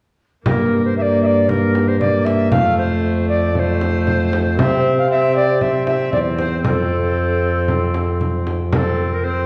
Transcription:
0.45 trombone G2, viola A#3, recorder A#4, frame drum
0.85 recorder C5
0.96 viola A#3, recorder E5
1.02 recorder D5
1.23 recorder D5 E5
1.49 viola A#3, recorder A#4, frame drum
1.75 frame drum
1.88 recorder C5
2.00 viola A#3, recorder D5, frame drum
2.25 recorder E5, frame drum
2.51 trombone F2, viola A3, recorder F5, frame drum
2.78 recorder C5
3.29 recorder D5
3.55 viola A3, recorder D5, frame drum
3.59 recorder C5
3.81 frame drum
4.07 frame drum
4.33 frame drum
4.57 trombone C3, viola C4, recorder E5, frame drum
4.98 recorder F5
5.10 viola C4, recorder E5
5.36 recorder D5
5.61 viola C4, recorder E5, frame drum
5.87 recorder E5, frame drum
6.13 trombone E2, recorder D5, frame drum
6.39 recorder C5, frame drum
6.63 trombone F2, viola C4, recorder A#4, frame drum
6.70 recorder A4
7.68 frame drum
7.94 frame drum
8.21 frame drum
8.47 frame drum
8.72 viola C4, recorder A#4, frame drum
8.77 recorder A4
9.12 recorder A#4
9.24 viola C4, recorder C5

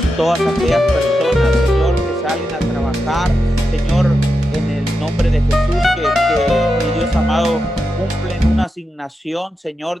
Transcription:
0.02 upright bass E2, kick, crash
0.35 alto saxophone G4, hi-hat pedal, ride
0.47 snare
0.55 upright bass D#2, snare, ride
0.60 alto saxophone F#4
0.68 upright bass B2, alto saxophone D5, ride
0.88 alto saxophone C#5, kick, crash
1.00 hi-hat pedal
1.21 alto saxophone B4, ride
1.32 upright bass C2, alto saxophone A#4, ride
1.43 snare
1.53 snare, ride
1.65 alto saxophone G4, hi-hat pedal
1.88 alto saxophone F4
1.97 upright bass F2, ride
2.29 cross-stick, hi-hat pedal, ride
2.49 muted upright bass stroke, ride
2.61 upright bass A#1, ride
2.82 kick
2.94 hi-hat pedal, ride
3.14 upright bass A1, ride
3.25 upright bass F1, ride
3.57 cross-stick, hi-hat pedal, ride
3.78 ride
3.89 upright bass C#2, ride
4.22 hi-hat pedal, ride
4.43 ride
4.54 upright bass A1, ride
4.87 cross-stick, hi-hat pedal, ride
5.08 ride
5.19 upright bass F#1, ride
5.51 alto saxophone D#5, hi-hat pedal, ride
5.68 alto saxophone D#5, ride
5.73 alto saxophone F5
5.83 upright bass A#1, alto saxophone F#5, ride
6.04 alto saxophone D#5
6.15 alto saxophone F5, cross-stick, hi-hat pedal, ride
6.35 upright bass E2, alto saxophone C#5, ride
6.47 upright bass A1, alto saxophone C5, ride
6.70 alto saxophone B4
6.80 hi-hat pedal, ride
6.99 upright bass D#2, ride
7.11 upright bass D2, ride
7.45 cross-stick, hi-hat pedal, ride
7.64 upright bass G#1
7.76 upright bass G1, ride
8.10 hi-hat pedal, ride
8.30 ride
8.40 upright bass D2, ride

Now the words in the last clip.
Todas aquellas personas, Señor, que salen a trabajar, Señor, en el nombre de Jesús, que, que mi Dios amado, cumplen una asignación, Señor.